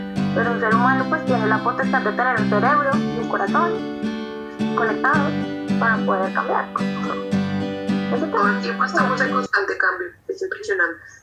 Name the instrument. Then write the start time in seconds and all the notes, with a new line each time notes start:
steel-string acoustic guitar
Already playing: G3 B3 D4 B4
0.16 G2 D3 G3 B3 D4 B4
0.43 G3 B3 D4 B4
0.71 C3 G3 C4 E4 C5
0.98 C4 E4 C5
1.27 C3 G3 C4 E4 C5
1.55 C4 E4 C5
1.82 G3 C4 E4 C5
2.37 C3 G3 C4 E4 C5
2.65 C4 E4 C5
2.92 D3 A3 D4 F#4 A4
3.20 D4 F#4 A4
3.47 D3 A3 D4 F#4 A4
3.75 D4 F#4 A4
4.02 A3 D4 F#4 A4
4.59 D3 A3 D4 F#4 A4
4.86 D4 F#4 A4
5.13 G2 D3 G3 B3 D4 B4
5.41 G3 B3 D4 B4
5.68 G2 D3 G3 B3 D4 B4
5.94 B3 D4 B4
5.98 G3
6.23 G3 B3 D4 B4
6.77 G2 D3 G3 B3 D4 B4
7.04 G3 B3 D4 B4
7.31 G2 D3 G3 B3 D4 B4
7.60 G3 B3 D4 B4
7.87 G2 D3 G3 B3 D4 B4
8.15 G3 B3 D4 B4
8.42 G3 B3 D4 B4
8.98 G2 D3 G3 B3 D4 B4
9.26 G3 B3 D4 B4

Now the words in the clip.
pero un ser humano pues tiene la potestad de tener un cerebro y un corazón conectados para poder cambiar. Tema Todo el tiempo estamos en constante cambio, es impresionante.